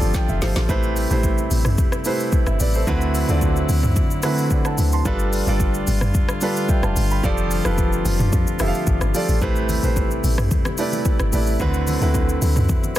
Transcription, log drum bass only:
0.02 G1
0.29 F1
0.42 G1
0.56 A1
0.69 A1
1.11 A1
1.51 A1
2.47 G1
2.60 A1
2.87 D2
3.29 D2
3.69 D2
4.78 D2
5.05 G1
5.47 G1
5.87 G1
6.83 F1
6.96 G1
7.24 F1
7.65 F1
8.05 F1
8.33 F2
8.60 F1
8.87 G1
9.01 G1
9.29 A1
9.42 A1
9.83 A1
10.24 A1
11.20 G1
11.33 A1
11.60 D2
12.01 D2
12.42 D2

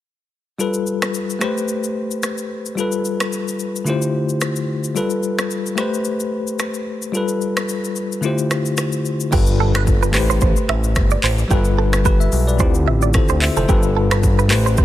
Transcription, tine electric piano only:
0.58 G3 F4 A4 B4
1.39 A3 G4 B4
1.44 C5
2.75 G3 F4 A4
2.80 B4
3.85 D3 A3 E4 F4 G4
3.90 C5
4.95 G3 F4 A4 B4
5.75 A3 G4 B4
5.80 C5
7.12 G3 F4 A4
7.17 B4
8.21 D3 A3 E4 F4 G4
8.26 C5
9.31 G3 F4 A4 B4
10.12 A3 G4 B4
10.17 C5
11.48 G3 F4 A4
11.53 B4
12.05 G4 B4
12.20 E5
12.47 B4 D5
12.57 D3 C4 E4 F4
12.62 G4
13.14 A4 C5
13.42 C5 E5
13.57 A4 C5
13.68 G3 F4 A4 B4
14.48 A3 G4 B4
14.53 C5

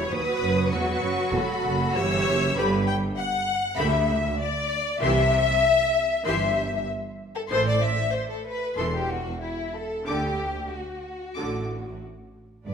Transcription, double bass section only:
Already playing: E1
0.11 D#2
0.41 F#1
0.72 E1
1.02 F#1
1.32 E1
1.64 F#1
1.96 G1
2.27 F#1
2.57 G1
3.78 D2
5.02 C2
6.26 G1
7.50 A1
8.77 E1
10.07 D2
11.37 A1
12.67 G1

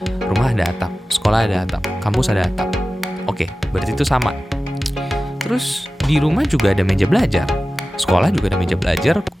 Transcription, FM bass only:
Already playing: F#3
1.25 F#2
1.55 F#2
2.14 F#3
3.63 C#2
3.92 C#2
4.52 C#3
6.00 C#2
6.30 C#2
6.89 C#3
8.08 F#2
8.68 F#2

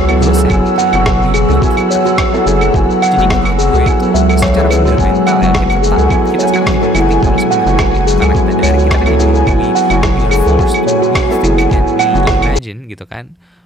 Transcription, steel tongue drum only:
Already playing: F#4
0.22 G#4
0.37 A4
0.50 F#4
0.78 F#5
1.34 G#4
1.49 A4
1.62 F#4
1.90 C#5
2.05 F#4
2.46 G#4
2.61 A4
2.75 F#4
3.02 F#5
3.58 G#4
3.73 A4
3.86 F#4
4.14 E5
4.29 A4
4.42 C#5
4.57 G#4
4.70 B4
4.85 F#4
4.98 F#4
5.27 F#5
5.82 G#4
5.97 A4
6.11 F#4
6.39 C#5
6.53 F#4
6.95 E4
7.10 A4
7.23 F#4
7.51 F#5
8.07 G#4
8.22 A4
8.35 F#4
8.63 C#5
8.78 F#4
9.19 E4
9.34 A4
9.47 F#4
9.75 F#5
10.31 G#4
10.46 A4
10.59 F#4
10.87 C#5
11.02 F#4
11.44 E4
11.58 A4
11.71 F#4
11.99 F#5
12.56 G#4

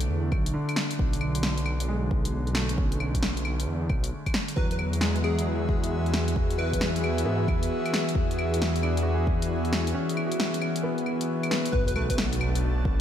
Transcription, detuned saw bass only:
0.10 E2
0.32 B1
0.99 B1
2.78 B1
3.67 E2
3.89 B1
4.57 E2
6.36 E2
7.25 G#2
7.48 E2
8.15 E2
11.73 B1

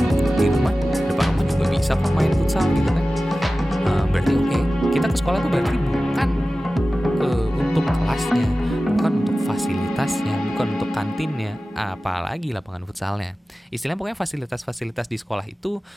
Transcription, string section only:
Already playing: B3 F#4 G#4
0.11 F#3
0.76 C#4
1.58 A4
4.55 F2
4.73 C#3
5.56 G#3 F4
6.77 E3
7.26 F#4
7.46 B3
7.73 G#4
8.98 F#3
9.08 C#4
9.17 G#4
9.24 A3

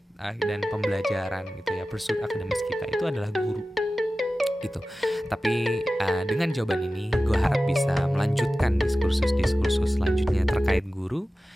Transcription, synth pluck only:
0.42 G#4
0.63 A4
0.84 B4
1.05 C#5
1.67 A4
2.09 G#4
2.30 A4
2.51 B4
2.72 A4
2.93 G#4
3.35 F#4
3.77 G#4
3.98 A4
4.19 B4
4.40 C#5
5.03 A4
5.45 G#4
5.66 A4
5.87 B4
6.08 A4
6.29 G#4
6.71 F#4
7.13 G#4
7.34 A4
7.55 B4
7.76 C#5
8.39 A4
8.81 G#4
9.01 A4
9.22 B4
9.44 A4
9.65 G#4
10.06 F#4
10.48 G#4
10.69 A4

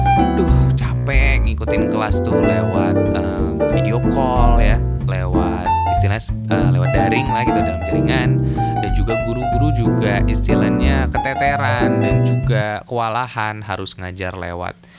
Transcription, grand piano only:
0.06 G5
0.17 F#3 B3 C4 E4 F#5
1.67 D4 A4 B4 D5
1.77 F3 A3 B3 E4
2.13 B3 F4 G4 B4
2.30 F3 A3 B3 D4 E4 A4 B4 D5
2.43 E4 A4 B4 E5
2.73 E3 G3 A#3 D4
2.96 D4 A4 A#4 D5
3.39 A#3 E4 G4 A#4
3.60 D4 A4 A#4 D5
3.72 E4 A#4 C5 E5
4.04 F3 A3 B3 E4
4.38 F5
4.56 D5
5.33 F3 A3 C4 E4
5.66 A5
5.86 F5
6.50 E3 A3 A#3 D4
6.85 E5
6.95 E3 A3 A#3 D4 G5
7.16 A#5
7.29 A5
7.46 E3 A3 A#3 E4 F5
7.62 E5
7.81 E5
7.91 D#3 E3 G3 A#3
8.57 G5
8.76 F#5
9.10 E5
9.42 F5
9.85 F3 A3 B3 E4
10.49 F#3 A3 B3 D4
11.17 G#5
11.36 F5
11.68 D5
11.80 G3 B3 C4 E4
12.01 E5

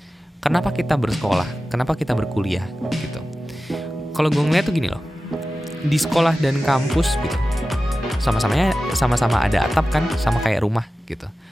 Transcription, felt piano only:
0.50 B2 G#3 C#5 D#5
1.22 B2 G#3 C#5 D#5
2.11 B2 G#3 C#5 D#5
2.81 B2 G#3 C#5 D#5
3.70 E3 B3 G#4 D#5
4.42 E3 B3 G#4 D#5
5.31 E3 B3 G#4 D#5
6.01 E3 B3 G#4
6.05 D#5
6.62 B2 G#3 C#5 D#5
6.90 B2 G#3 C#5 D#5
7.62 B2 G#3 C#5 D#5
8.51 B2 G#3 C#5 D#5
9.21 B2 G#3 C#5 D#5
10.10 E3 B3 G#4
10.14 D#5

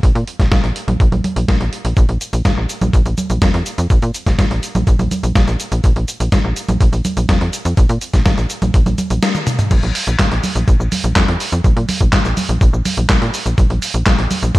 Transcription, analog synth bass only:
0.03 A#1
0.15 A#2
0.40 A#1
0.52 A#1
0.64 A#1
0.88 A#1
1.00 A#1
1.12 A#1
1.36 A#1
1.48 A#1
1.61 A#1
1.85 A#1
1.97 A#1
2.09 A#1
2.33 A#1
2.45 G#1
2.57 A#1
2.81 A#1
2.93 A#1
3.06 A#1
3.30 A#1
3.42 F2
3.54 F2
3.78 F2
3.90 A#1
4.02 A#2
4.26 A#1
4.39 G#1
4.51 A#1
4.75 A#1
4.87 A#1
4.99 A#1
5.23 A#1
5.35 A#1
5.48 A#1
5.72 A#1
5.84 A#1
5.96 A#1
6.20 A#1
6.32 G#1
6.44 A#1
6.69 A#1
6.81 A#1
6.93 A#1
7.17 A#1
7.29 F2
7.41 F2
7.65 F2
7.77 A#1
7.89 A#2
8.14 A#1
8.26 G#1
8.38 A#1
8.62 A#1
8.74 A#1
8.86 A#1
9.11 A#1
9.71 A#1
9.83 A#1
10.07 A#1
10.19 G#1
10.31 A#1
10.56 A#1
10.68 A#1
10.80 A#1
11.04 A#1
11.16 F2
11.28 F2
11.52 F2
11.64 A#1
11.77 A#2
12.01 A#1
12.13 G#1
12.25 A#1
12.49 A#1
12.61 A#1
12.73 A#1
12.97 A#1
13.10 A#1
13.22 A#2
13.46 A#1
13.58 A#1
13.70 A#1
13.94 A#1
14.06 A#1
14.18 A#1
14.43 A#1
14.55 A#1

